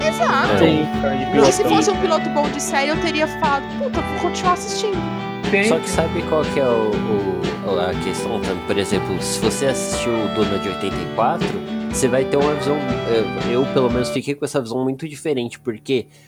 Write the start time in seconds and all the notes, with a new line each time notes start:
Already playing: D2 D3 A3 D4 F#4 A4
0.18 A3 D4 F#4 B4, snare
0.42 D3 A3 D4 F#4 A4, kick, snare, hi-hat pedal
0.68 A3 D4 F#4, snare
0.82 snare
0.93 A1 D3 A3 D4 F#4, kick, snare
1.17 A3 D4 F#4, snare
1.32 snare
1.43 D3 A3 D4 F#4 A4 D5, kick, snare, hi-hat pedal
1.67 A3 D4 F#4 A4 D5, snare
1.81 snare
1.92 D2 D3 A3 D4 F#4 A4 D5, kick, snare
2.17 A3 D4 F#4 B4 E5, snare
2.43 D3 A3 D4 F#4 B4 E5, kick, snare, hi-hat pedal
2.67 A3 D4 F#4 B4 E5, snare
2.82 snare
2.92 A1 D3 A3 D4 F#4 E5 A5, kick, snare
3.17 A3 D4 F#4 E5 A5, snare
3.42 D3 A3 A5, kick, snare, hi-hat pedal
3.46 D4 F#4
3.68 A3 D4 F#4, snare
3.81 snare
3.93 E2 B2 E3 G3 B3 G4 B4 E5, kick, snare
4.17 E3 G3 B3 G4 A4, snare
4.42 E3 G3 B3 G4, kick, snare, hi-hat pedal
4.67 E3 G3 B3 G4, snare
4.81 snare
4.92 B1 E2 B2 E3 G3 B3 E4 G4, kick, snare
5.17 E3 G3 B3 G4, snare
5.43 E3 G3 B3 G4, kick, snare, hi-hat pedal
5.67 E3 G3 B3 G4 A4, snare
5.81 snare
5.92 E2 B2 E3 G3 B3 G4, kick, snare
6.16 E3 G3 B3 G4 B4, snare
6.42 E3 G3 B3 G4, kick, snare, hi-hat pedal
6.66 E3 G3 B3 G4, snare
6.81 snare
6.92 B1 E2 B2 E3 G3 B3 G4, kick, snare
7.17 E3 G3 B3 G4, snare
7.42 E3 G3 B3 G4, kick, snare, hi-hat pedal
7.68 E3 G3 B3 G4, snare
7.80 snare
7.92 E2 B2 E3 G3 B3 G4 A4, kick, snare
8.17 E3 G3 B3 G4 B4, snare
8.42 E3 G3 B3 G4 A4, kick, snare, hi-hat pedal
8.67 E3 G3 B3 G4, snare
8.80 snare
8.92 B1 E2 B2 E3 G3 B3 G4, kick, snare
9.16 E3 G3 B3 G4 B4, snare
9.42 E3 G3 B3 G4 B4, kick, snare, hi-hat pedal
9.66 E3 G3 B3 G4 D5, snare
9.79 snare
9.91 D2 D3 A3 D4 F#4 B4 E5, kick, snare
10.16 A3 D4 F#4 A4 D5 E5, snare
10.41 D3 A3 D4 F#4, kick, snare, hi-hat pedal
10.66 A3 D4 F#4, snare
10.79 snare
10.91 C2 D3 A3 D4 F#4, kick, snare
11.16 A3 D4 F#4, snare
11.41 D2 D3 A3 D4 F#4, kick, snare, hi-hat pedal
11.66 A3 D4 F#4, snare
11.79 snare
11.89 E2 B2 E3 G3 B3 G4 B4, kick, snare
12.14 E3 G3 B3 G4 D5, snare
12.39 E3 G3 B3 F#4 G4 A4 D5, kick, snare, hi-hat pedal
12.59 G4
12.64 E3 G3 B3 G4 B4 E5, snare
12.78 snare
12.88 B1 E2 B2 E3 G3 B3 G4 E5, kick, snare
13.13 E3 G3 B3 G4 G5, snare
13.38 E3 G3 B3 E5, kick, snare, hi-hat pedal
13.42 G4
13.64 E3 G3 B3 G4 D5, snare
13.78 snare
13.89 D2 D3 A3 D4 F#4, kick, snare
14.13 F#4